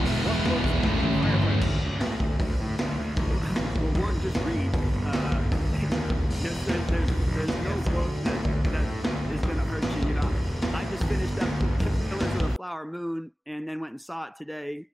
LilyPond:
<<
  \new Staff \with { instrumentName = "Distorted electric guitar" } { \time 4/4 \key a \major \tempo 4 = 153 <e gis b e'>8 <e gis b e'>8 <e gis b e'>8 <e gis b e'>8 <a, e a cis' e'>8 <a, e a cis' e'>8 <a, e a cis' e'>8 <a, e a cis' e'>8 | \key g \lydian r1 | r1 | r1 |
r1 | r1 | r1 | r1 | }
  \new Staff \with { instrumentName = "Picked electric bass" } { \clef bass \time 4/4 \key a \major e,,8 e,,8 e,,8 e,,8 a,,8 a,,8 a,,8 e,8 | \key g \lydian d,8 d,8 a,8 d,8 d,8 a,8 d,8 d,8 | a,,8 a,,8 a,,8 a,,8 a,,8 e,,8 a,,8 fis,,8 | g,,8 g,,8 d,8 g,,8 g,,8 d,8 ees,8 e,,8 |
e,,8 e,,8 e,,8 e,,8 e,,8 b,,8 e,,8 e,,8 | d,8 d,8 a,8 d,8 d,8 a,8 d,8 gis,,8 | a,,8 a,,8 a,,8 a,,8 a,,8 e,,8 a,,8 a,,8 | g,,8 g,,8 d,8 g,,8 g,,8 d,8 g,,8 e,,8 | }
  \new DrumStaff \with { instrumentName = "Drums" } \drummode { \time 4/4 hho4 <hho sn>8 bd8 <bd sn>8 tommh8 toml8 tomfh8 | <cymc bd>4 <hho sn>8 bd8 <hho bd>4 <hho sn>4 | <hho bd>4 <hho sn>8 bd8 <hho bd>4 <hho sn>4 | <hho bd>4 <hho sn>8 bd8 <hho bd>4 <hho sn>8 bd8 |
hho4 <hho sn>8 bd8 <hho bd>4 <hho sn>4 | <hho bd>4 <hho sn>8 bd8 <hho bd>4 <hho sn>4 | <hho bd>4 <hho sn>8 bd8 <hho bd>4 <hho sn>4 | <hho bd>4 <hho sn>8 bd8 <hho bd>4 <hho sn>8 bd8 | }
>>